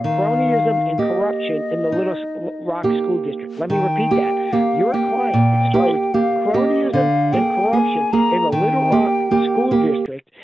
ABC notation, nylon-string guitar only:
X:1
M:4/4
L:1/8
Q:1/4=74
K:Eb
V:1 name="Nylon-string guitar"
E,2 [B,G]2 E2 [B,G]2 | E, [B,G] [B,G] [B,G] B,, [B,G] [B,G] [B,G] | D, [B,A] [B,A] [B,A] E, [B,G] [B,G] [B,G] |]